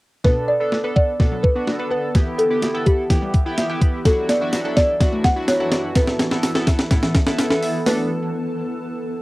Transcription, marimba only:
0.24 B4
0.48 D5
0.96 D5
1.43 B4
1.91 B4
2.38 A4
2.86 G4
4.05 A4
4.29 D5
4.77 D5
5.24 F#5
5.48 C#5
5.96 B4
7.86 B4

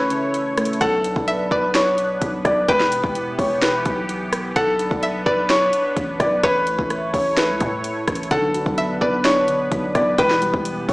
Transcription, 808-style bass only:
0.81 B1
1.16 B1
1.51 B1
2.22 B1
2.45 B1
2.68 E1
3.04 E1
3.39 E1
3.86 B1
4.56 B1
4.91 B1
5.26 B1
5.97 A1
6.20 B1
6.43 A1
6.79 A1
7.14 A1
7.49 C#2
7.61 A2
8.08 A1
8.31 B1
8.66 B1
9.01 B1
9.72 B1
9.95 B1
10.18 E1
10.54 E1
10.89 E1

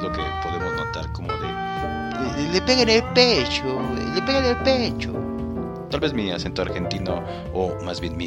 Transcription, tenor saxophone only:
Already playing: D#4
0.19 G4
0.60 A#4
1.29 A4
1.43 G4
2.12 F4
2.26 D4
2.96 C4
3.37 D4
3.80 G4

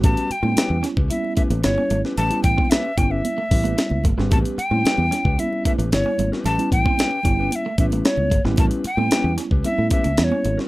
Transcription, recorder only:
0.04 A5
0.32 G5
1.11 E5
1.36 E5
1.63 C#5
2.18 A5
2.43 G5
2.65 G5
2.70 E5
2.97 G5
3.11 E5
4.32 A5
4.58 G5
5.39 E5
5.66 E5
5.94 C#5
6.46 A5
6.73 G5
7.52 E5 G5
7.80 E5
8.05 C#5
8.59 A5
8.87 G5
9.66 E5
9.92 E5
10.19 E5
10.24 C#5

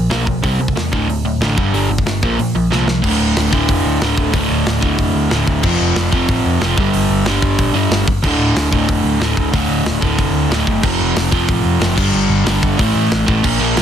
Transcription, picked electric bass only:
0.12 B1
0.44 C2
0.60 C2
0.76 E2
0.93 D1
1.08 D1
1.25 D1
1.40 A1
1.58 G1
1.73 G1
1.89 G1
2.06 G1
2.23 A#1
2.39 A#2
2.55 A#1
2.72 C2
3.04 D1
3.20 D1
3.36 D1
3.53 D1
3.69 F1
3.85 D2
4.02 D1
4.18 D1
4.34 D1
4.51 D1
4.67 D1
4.83 D1
4.99 F1
5.15 D2
5.31 D1
5.48 D1
5.64 F1
5.81 F1
5.96 F1
6.12 F1
6.29 A1
6.46 F2
6.62 F1
6.77 G1
6.94 G1
7.10 G1
7.26 G1
7.42 G1
7.59 A#1
7.74 G2
7.91 G1
8.08 G1
8.24 D1
8.39 D1
8.56 D1
8.72 D1
8.89 F1
9.04 D2
9.21 D1
9.37 D1
9.54 D1
9.69 D1
9.85 D1
10.02 D1
10.19 F1
10.34 D2
10.50 D1
10.67 G1
10.84 F1
11.00 F1
11.16 F1
11.32 F1
11.49 A1
11.65 F2
11.80 F#1
11.98 G1
12.14 G1
12.29 G1
12.46 G1
12.63 G1
12.79 A1
12.95 A2
13.11 A1
13.28 A1
13.44 A#1
13.60 A#1
13.77 A#1

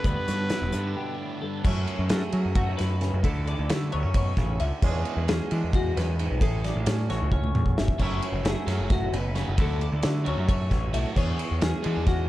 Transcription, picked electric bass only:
0.04 D2
0.29 G2
0.62 E1
0.74 G2
1.65 F#2
1.99 F#2
2.11 F#2
2.33 F#3
2.45 F#2
2.80 F#2
3.14 F#2
3.23 D2
3.59 D2
3.70 D3
3.94 D2
4.04 F#2
4.37 A1
4.61 C#2
4.82 E2
5.17 E2
5.30 E2
5.52 E3
5.64 E2
5.97 E2
6.31 B1
6.41 A1
6.76 A1
6.87 A2
7.10 A1
7.22 C#2
7.55 E2
7.79 G1
7.99 F#1
8.32 F#1
8.43 F#1
8.67 F#2
8.79 F#1
9.13 F#1
9.48 F#1
9.58 D2
9.93 D2
10.05 D3
10.27 D2
10.38 F#2
10.71 A1
10.94 B1
11.16 E2
11.51 E2
11.62 E2
11.86 E3
11.97 E2

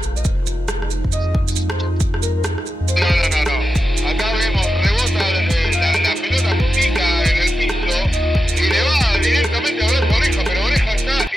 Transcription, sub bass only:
0.03 A#1
0.25 F1
1.04 F2
2.80 F2
3.32 A#1
3.76 F1
4.55 F2
6.29 F2
6.82 A#1
7.26 D#1
8.05 D#2
9.80 D#2
10.32 G#1
10.76 D#1

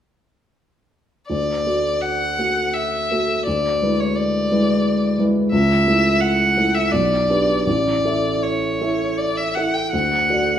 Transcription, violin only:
1.29 D5
2.01 F#5
2.74 E5
3.46 D5
4.00 C#5
4.15 D5
5.53 E5
6.20 F#5
6.74 E5
6.92 D5
7.65 D5
8.42 C#5
9.17 D5
9.37 E5
9.55 F#5
9.74 G5
9.92 F#5

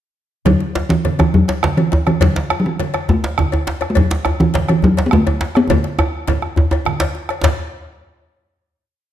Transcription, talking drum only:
0.46 F#3
0.89 E3
1.19 E3
1.34 F#3
1.77 E3
2.07 E3
2.21 F#3
2.60 F#3
2.66 E3
3.10 A3
3.90 A3
3.97 F#3
4.40 E3
4.69 E3
4.84 F#3
5.06 B3
5.13 A3
5.57 B3
5.71 A3

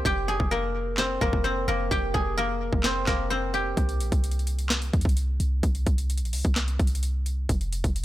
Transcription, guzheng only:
Already playing: A#3 C4 A#4 C5
0.05 G4 G5
0.28 G#4 G#5
0.51 A#3 A#4
0.98 C4 C5
1.21 A#3 A#4
1.44 C4 C5
1.68 A#3 A#4
1.91 G4 G5
2.14 G#4 G#5
2.38 A#3 A#4
2.85 C4 C5
3.07 A#3 A#4
3.30 C4 C5
3.54 G4 G5

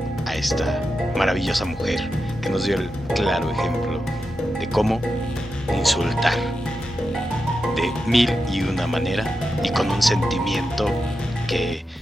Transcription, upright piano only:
Already playing: F3 A#3 C4
0.50 F3 A#3 C#4 D#4 G#4 A#4 C#5
0.67 D#4 D#5
0.99 F4 A#4 C5 F5
1.14 F3 A#3 C4
1.80 D#3 A3 C4
2.44 F3 A#3 C4
3.09 F3 A#3 D#4 G#4 C#5 F5 G#5
3.26 A#4 C#5 F5 A#5
3.54 B5
3.58 C5 F5 C6
3.74 F3 A#3 C4
4.39 D#3 A3 C4
5.03 F3 A#3 C4
5.68 F3 A#3 D#4 G#4 C#5 F5 G#5
5.85 A#4 C#5 F5 A#5
6.17 A#4 F5 A#5
6.33 F3 A#3 C4
6.98 D#3 A3 C4
7.15 F#5
7.31 A5
7.47 A#5
7.63 F3 A#3 C4 C6
7.80 A#5
7.95 G#5
8.12 F5
8.27 F3 A#3 D#4
8.92 F3 A#3 C4
9.25 F#5
9.41 E5
9.57 D#3 A3 C4 F5
9.74 F#5
9.89 A5
10.06 A#5
10.22 F3 A#3 C4 C6
10.39 A#5
10.55 G#5
10.71 F5
10.86 F3 A#3 D#4
11.52 F3 A#3 C4

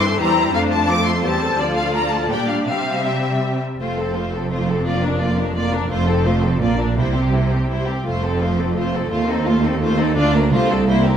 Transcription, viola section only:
Already playing: E3 C4
0.20 G3 E4
0.37 G3
0.56 A3 D4
0.90 A3 C4
1.25 G3 C4
1.60 F3 F4
1.95 F3
2.31 G3 D4
2.68 G3 C4
3.80 A3
3.99 C4
4.17 A3
4.35 C4
4.52 A3
4.69 C4
4.87 A#3
5.04 D4
5.21 A#3
5.40 D4
5.56 A#3
5.73 D4
5.92 A3
6.09 C4
6.27 A3
6.44 C4
6.62 A#3
6.80 D4
6.98 G3
7.16 C4
7.33 G3
7.52 C4
7.70 G3
7.88 C4
8.07 A3
8.24 C4
8.42 A3
8.60 C4
8.77 A3
8.94 C4
9.12 A3
9.29 C4
9.46 A3
9.63 C4
9.81 A3
9.98 C4
10.17 D4
10.34 A#3
10.52 A3
10.70 C4
10.88 A#3
11.06 C4

